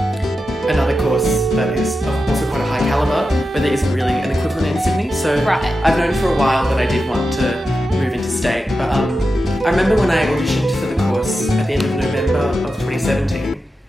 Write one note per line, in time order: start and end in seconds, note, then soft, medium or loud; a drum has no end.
0.00 0.21 G2 medium
0.00 0.15 G3 medium
0.00 0.15 B3 medium
0.00 0.15 E4 medium
0.00 0.16 G4 medium
0.00 1.00 A4 medium
0.00 0.10 F#5 medium
0.13 0.36 E5 medium
0.22 0.47 F#2 medium
0.22 0.32 G3 medium
0.22 0.33 B3 medium
0.22 0.33 E4 medium
0.22 0.33 G4 medium
0.38 0.61 D5 medium
0.48 0.72 E2 medium
0.48 0.66 G3 medium
0.48 0.66 B3 medium
0.48 0.66 E4 medium
0.48 0.66 G4 medium
0.63 0.89 B4 medium
0.73 0.98 D2 medium
0.73 0.83 G3 medium
0.73 0.84 B3 medium
0.73 0.84 E4 medium
0.73 0.84 G4 medium
0.91 1.88 A4 medium
0.98 1.23 B1 medium
0.98 1.17 B2 medium
0.98 1.17 F#3 medium
0.98 1.17 A3 medium
0.98 1.18 D#4 medium
0.98 1.75 F#4 medium
0.98 1.18 F#4 medium
1.23 1.49 A1 medium
1.23 1.35 B2 medium
1.23 1.35 F#3 medium
1.23 1.35 A3 medium
1.23 1.35 D#4 medium
1.23 1.35 F#4 medium
1.50 1.75 B1 medium
1.50 1.69 B2 medium
1.50 1.69 F#3 medium
1.50 1.69 A3 medium
1.50 1.69 D#4 medium
1.50 1.69 F#4 medium
1.75 2.01 D#2 medium
1.75 1.87 B2 medium
1.75 1.87 F#3 medium
1.75 1.87 A3 medium
1.75 1.87 D#4 medium
1.75 2.02 F#4 medium
1.75 1.87 F#4 medium
2.00 2.26 C#2 medium
2.00 2.20 C#3 medium
2.00 2.20 E3 medium
2.00 2.21 A3 medium
2.00 2.21 C#4 medium
2.00 2.53 G4 medium
2.00 2.21 G4 medium
2.27 2.52 B1 medium
2.27 2.37 C#3 medium
2.27 2.38 E3 medium
2.27 2.38 A3 medium
2.27 2.38 C#4 medium
2.27 2.38 G4 medium
2.52 2.78 A1 medium
2.52 2.71 C#3 medium
2.52 2.71 E3 medium
2.52 2.72 A3 medium
2.52 2.72 C#4 medium
2.52 2.72 G4 medium
2.52 3.04 B4 loud
2.78 3.03 C#2 medium
2.78 2.89 C#3 medium
2.78 2.89 E3 medium
2.78 2.90 A3 medium
2.78 2.89 C#4 medium
2.78 2.89 G4 medium
3.02 3.29 D2 medium
3.02 3.23 D3 medium
3.02 3.23 G3 medium
3.02 3.23 C4 medium
3.02 3.23 D4 medium
3.02 3.23 G4 medium
3.02 3.31 A4 loud
3.29 3.43 D#2 medium
3.29 3.40 D3 medium
3.29 3.40 G3 medium
3.29 3.41 C4 medium
3.29 3.40 D4 medium
3.29 3.95 G4 medium
3.29 3.41 G4 loud
3.45 muted upright bass stroke soft
3.56 3.81 E2 medium
3.56 3.74 D3 medium
3.56 3.74 G3 medium
3.56 3.74 C4 medium
3.56 3.75 D4 medium
3.56 3.75 G4 medium
3.82 4.06 F#2 medium
3.82 3.92 D3 medium
3.82 3.93 G3 medium
3.82 3.92 C4 medium
3.82 3.93 D4 medium
3.82 3.93 G4 loud
4.00 4.22 F#5 medium
4.05 4.32 G2 medium
4.05 4.25 D3 medium
4.05 4.26 F#3 medium
4.05 4.26 B3 medium
4.05 4.26 D4 medium
4.05 4.78 F#4 medium
4.05 4.26 G4 medium
4.24 4.49 E5 loud
4.32 4.57 E2 medium
4.32 4.43 D3 medium
4.32 4.43 F#3 medium
4.32 4.43 B3 medium
4.32 4.44 D4 medium
4.32 4.44 G4 medium
4.50 4.75 D5 medium
4.59 4.84 F#2 medium
4.59 4.77 D3 medium
4.59 4.77 F#3 medium
4.59 4.77 B3 medium
4.59 4.77 D4 medium
4.59 4.77 G4 medium
4.76 5.00 F#5 loud
4.84 5.09 F2 medium
4.84 4.94 D3 medium
4.84 4.95 F#3 medium
4.84 4.95 B3 medium
4.84 4.95 D4 loud
4.84 4.95 G4 medium
5.01 5.98 E5 medium
5.09 5.35 E2 medium
5.09 5.28 E3 medium
5.09 5.28 B3 medium
5.09 5.29 D4 medium
5.09 5.29 G4 medium
5.09 5.87 A4 loud
5.36 5.60 B1 medium
5.36 5.46 E3 medium
5.36 5.46 B3 medium
5.36 5.46 D4 medium
5.36 5.46 G4 medium
5.61 5.86 A1 medium
5.61 5.79 E3 medium
5.61 5.79 B3 medium
5.61 5.80 D4 medium
5.61 5.80 G4 medium
5.86 6.11 G1 medium
5.86 5.97 E3 loud
5.86 5.97 B3 medium
5.86 5.97 D4 medium
5.86 5.98 G4 loud
5.86 6.12 B4 medium
6.10 6.36 E1 medium
6.10 6.30 E3 medium
6.10 6.30 A3 medium
6.10 6.31 C#4 medium
6.10 6.63 G4 loud
6.14 6.31 G4 medium
6.37 6.62 A1 medium
6.37 6.48 E3 medium
6.37 6.48 A3 medium
6.37 6.48 C#4 medium
6.37 6.49 G4 medium
6.61 6.87 C#2 medium
6.61 6.82 E3 medium
6.61 6.82 A3 medium
6.61 6.76 B4 loud
6.66 6.82 C#4 medium
6.66 6.82 G4 medium
6.77 7.14 A4 medium
6.89 7.13 E2 medium
6.89 6.99 E3 medium
6.89 6.99 A3 medium
6.89 7.00 C#4 medium
6.89 7.00 G4 loud
7.12 7.39 D2 medium
7.12 7.32 D3 medium
7.12 7.33 G3 medium
7.12 7.33 C4 medium
7.12 7.33 D4 medium
7.12 7.66 G4 medium
7.12 7.33 G4 medium
7.39 7.64 E2 medium
7.39 7.50 D3 medium
7.39 7.50 G3 medium
7.39 7.50 C4 medium
7.39 7.50 D4 medium
7.39 7.50 G4 medium
7.64 7.90 B1 medium
7.64 7.84 B2 medium
7.64 7.84 F#3 medium
7.64 7.84 A3 medium
7.64 7.84 D#4 medium
7.64 7.91 F#4 medium
7.64 7.85 F#4 medium
7.90 8.14 F#2 medium
7.90 8.01 B2 medium
7.90 8.02 F#3 medium
7.90 8.02 A3 medium
7.90 8.02 D#4 medium
7.90 8.02 F#4 medium
7.90 8.06 A4 medium
8.04 8.16 F#4 medium
8.15 8.41 E2 medium
8.15 8.31 E3 medium
8.15 8.31 G3 medium
8.15 8.31 B3 medium
8.15 8.30 F#4 medium
8.31 8.41 G3 soft
8.31 8.42 B3 soft
8.31 8.42 F#4 medium
8.42 8.55 A1 medium
8.42 8.52 E3 medium
8.42 8.52 G3 medium
8.42 8.53 B3 medium
8.42 8.53 F#4 medium
8.55 muted upright bass stroke soft
8.66 8.91 B1 medium
8.66 8.86 E3 medium
8.66 8.87 G3 medium
8.66 8.87 B3 medium
8.66 8.87 F#4 medium
8.66 8.82 G4 medium
8.83 8.94 F#4 medium
8.92 9.17 E1 medium
8.92 9.04 E3 medium
8.92 9.04 G3 medium
8.92 9.04 B3 medium
8.92 9.04 F#4 medium
8.92 9.09 A4 medium
9.09 9.20 A#4 medium
9.18 9.44 G1 medium
9.18 9.34 C3 medium
9.18 9.34 G3 medium
9.18 9.34 B3 medium
9.18 9.34 E4 medium
9.18 9.34 G4 medium
9.18 9.33 B4 medium
9.35 9.46 B3 soft
9.35 9.45 D#4 medium
9.35 9.45 E4 soft
9.35 9.45 G4 medium
9.44 9.58 F#1 medium
9.44 9.55 C3 medium
9.44 9.56 G3 medium
9.44 9.56 B3 medium
9.44 9.56 E4 medium
9.44 9.60 G4 medium
9.44 9.56 G4 medium
9.59 9.71 B4 medium
9.59 muted upright bass stroke soft
9.70 9.94 E1 medium
9.70 9.90 C3 medium
9.70 9.90 G3 medium
9.70 9.89 B3 medium
9.70 9.90 E4 medium
9.70 9.90 G4 medium
9.70 9.85 C5 medium
9.85 9.96 B4 medium
9.95 10.20 B1 medium
9.95 10.07 C3 medium
9.95 10.07 G3 medium
9.95 10.07 B3 loud
9.95 10.07 E4 medium
9.95 10.11 G4 medium
9.95 10.08 G4 medium
10.12 10.22 B4 medium
10.21 10.47 A1 medium
10.21 10.35 E3 medium
10.21 10.36 G3 medium
10.21 10.36 C4 medium
10.21 10.36 E4 medium
10.21 10.36 A4 medium
10.21 10.36 C5 loud
10.37 10.47 C4 soft
10.37 10.48 E4 soft
10.37 10.47 E4 soft
10.37 10.47 A4 medium
10.47 10.72 C2 medium
10.47 10.57 E3 medium
10.47 10.58 G3 medium
10.47 10.58 C4 medium
10.47 10.58 E4 medium
10.47 10.62 G4 medium
10.47 10.58 A4 loud
10.62 10.73 B4 medium
10.73 10.96 E2 medium
10.73 10.91 E3 medium
10.73 10.91 G3 medium
10.73 10.91 C4 medium
10.73 10.91 E4 medium
10.73 10.91 A4 medium
10.73 10.87 C5 medium
10.89 11.00 E4 medium
10.97 11.22 G2 loud
10.97 11.09 E3 medium
10.97 11.09 G3 medium
10.97 11.09 C4 medium
10.97 11.09 E4 loud
10.97 11.13 G4 medium
10.97 11.09 A4 medium
11.14 11.24 B4 loud
11.22 11.47 B2 medium
11.22 11.38 B2 medium
11.22 11.39 F#3 medium
11.22 11.39 A3 medium
11.22 11.32 A4 medium
11.26 11.39 D#4 medium
11.26 11.39 F#4 medium
11.32 11.40 C5 medium
11.40 11.49 A3 soft
11.40 11.49 D#4 soft
11.40 11.50 F#4 soft
11.40 11.49 D#5 medium
11.48 11.74 A2 medium
11.48 11.60 B2 medium
11.48 11.60 F#3 medium
11.48 11.60 A3 medium
11.48 11.60 D#4 medium
11.48 11.61 F#4 medium
11.48 11.63 F#5 medium
11.64 11.75 E5 medium
11.74 11.99 G2 medium
11.74 11.94 B2 medium
11.74 11.94 F#3 medium
11.74 11.94 A3 medium
11.74 11.94 D#4 medium
11.74 11.94 F#4 medium
11.74 11.90 D#5 medium
11.92 12.01 F#4 medium
11.99 12.25 F#2 medium
11.99 12.12 B2 medium
11.99 12.12 F#3 medium
11.99 12.12 A3 medium
11.99 12.12 D#4 medium
11.99 12.12 F#4 loud
11.99 12.15 A4 medium
12.17 12.27 C5 loud
12.26 12.51 E2 medium
12.26 12.41 E3 medium
12.26 12.41 G3 medium
12.26 12.41 B3 medium
12.26 12.41 F#4 medium
12.26 12.41 B4 medium
12.41 12.52 G3 soft
12.41 12.53 B3 soft
12.41 12.52 F#4 medium
12.41 12.48 E5 medium
12.52 12.77 A1 medium
12.52 12.63 E3 medium
12.52 12.63 G3 medium
12.52 12.63 B3 medium
12.52 12.63 F#4 medium
12.67 12.91 D#5 medium
12.78 13.02 B1 medium
12.78 12.96 E3 medium
12.78 12.97 G3 medium
12.78 12.97 B3 medium
12.78 12.97 F#4 medium
12.93 13.04 E5 medium
13.03 13.28 G1 medium
13.03 13.14 E3 medium
13.03 13.14 G3 loud
13.03 13.14 B3 medium
13.03 13.14 F#4 loud
13.03 13.18 B4 medium
13.29 13.54 A1 medium
13.29 13.44 E3 medium
13.29 13.44 G3 medium
13.29 13.44 C4 medium
13.29 13.43 E4 medium
13.29 13.43 A4 medium
13.44 13.53 C4 soft
13.44 13.54 E4 medium
13.44 13.54 A4 medium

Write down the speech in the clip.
another course that is also quite a high caliber, but there isn't really an equivalent in Sydney. So Right. I've known for a while that I did want to move into state, but um, I remember when I auditioned for the course at the end of November of 2017.